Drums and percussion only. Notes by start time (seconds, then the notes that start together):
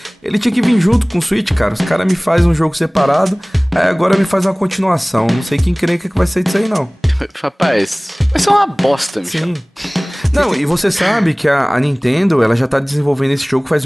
0.05 closed hi-hat
0.52 snare
0.63 snare, closed hi-hat
0.81 closed hi-hat
0.92 kick, shaker
1.10 closed hi-hat
1.22 closed hi-hat
1.51 kick, snare
1.80 snare, closed hi-hat
2.09 shaker
2.38 kick, closed hi-hat
2.97 snare, closed hi-hat
3.14 closed hi-hat
3.26 shaker
3.43 closed hi-hat
3.54 kick, closed hi-hat
3.72 snare
3.84 snare
4.13 snare, closed hi-hat
4.42 shaker
4.71 closed hi-hat
5.18 snare
5.29 snare, closed hi-hat
5.47 closed hi-hat
5.58 kick, shaker
5.76 closed hi-hat
5.88 closed hi-hat
6.17 kick, snare
6.46 snare, closed hi-hat
6.56 closed hi-hat
6.65 closed hi-hat
6.75 shaker
7.04 kick, closed hi-hat
7.62 snare, closed hi-hat
7.80 closed hi-hat
7.92 shaker
8.09 closed hi-hat
8.12 closed hi-hat
8.15 closed hi-hat
8.18 kick, closed hi-hat
8.21 closed hi-hat
8.29 closed hi-hat
8.34 closed hi-hat
8.39 snare
8.50 snare
8.79 snare, closed hi-hat
9.08 shaker
9.38 closed hi-hat
9.55 closed hi-hat
9.84 snare, closed hi-hat
9.96 snare, closed hi-hat
10.14 closed hi-hat
10.24 kick, shaker
10.34 shaker
10.43 closed hi-hat, shaker
10.48 shaker
10.54 closed hi-hat
10.72 closed hi-hat